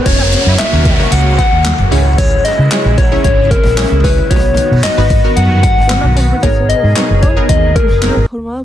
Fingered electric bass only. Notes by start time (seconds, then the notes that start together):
0.06 F#1
0.46 F#2
0.73 D#2
1.12 C#2
1.53 D#2
1.79 F#1
1.92 C#2
2.59 C#3
2.85 A#1
3.24 G#1
3.65 A#1
3.92 C#2
4.31 B1
4.71 B2
4.98 G#1
5.37 F#2
5.77 G#1
6.04 B1
6.43 G#1
6.84 G#2
7.10 F#1
7.49 D#2
7.90 F#1
8.16 G#1